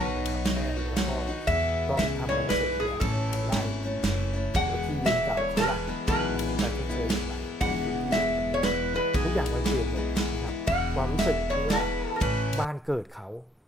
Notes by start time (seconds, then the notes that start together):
Already playing: B1 B2 F#3 B3 D#4 F#4 B4
0.26 ride
0.45 F#3 B3 D#4 F#4, snare, ride
0.76 B3 D#4 F#4
0.82 A4
0.96 F#3 B3 D#4 F#4, snare, ride
1.27 B3 D#4 F#4
1.47 E2 B2 E3 G#3 B3 E4 E5, kick, ride
1.97 C#2 E3 G#3 B3 E4 E5, snare, ride
2.29 E3 G#3 B3 E4 C#5
2.49 B1 E3 G#3 B3 E4 B4, snare, ride
2.80 G#4
3.00 A1 A2 E3 A3 C#4 E4 A4, kick, ride
3.33 ride
3.52 G#1 E3 A3 C#4 E4, snare, ride
3.83 A3 C#4 E4
4.03 F#1 E3 A3 C#4 E4, snare, ride
4.33 A3 C#4 E4
4.54 E1 E2 B2 E3 G#3 B3 E4 F#5, kick, ride
5.05 E3 G#3 B3 E4 E5, snare, ride
5.37 C#5
5.56 E3 G#3 B3 E4 B4, snare, ride
5.87 E3 G#3 B3 E4
6.07 B1 E2 B2 E3 G#3 B3 E4 B4, kick, ride
6.39 ride
6.58 E3 G#3 B3 E4, snare, ride
6.89 E3 G#3 B3 E4
7.09 E3 G#3 B3 E4, snare, ride
7.61 E1 E2 B2 E3 G#3 B3 E4 F#5, kick, ride
8.11 E3 G#3 B3 E4 E5, snare, ride
8.54 C#5
8.62 E3 G#3 B3 E4 B4, snare, ride
8.94 E3 G#3 B3 E4 B4
9.13 B1 E2 B2 E3 G#3 B3 E4 G#4, kick, ride
9.46 ride
9.64 E3 G#3 B3 E4, snare, ride
9.96 E3 G#3 B3 E4
10.15 E3 G#3 B3 E4, snare, ride
10.46 E3 G#3 B3 E4
10.66 E1 E2 B2 E3 G#3 B3 E4 F#5, kick, ride
11.18 E3 G#3 B3 E4 E5, snare, ride
11.49 E3 G#3 B3 E4 C#5
11.69 E3 G#3 B3 E4 B4, snare, ride
12.16 A#4
12.20 A1 A2 E3 A3 C#4 E4 B4, kick, ride
12.53 ride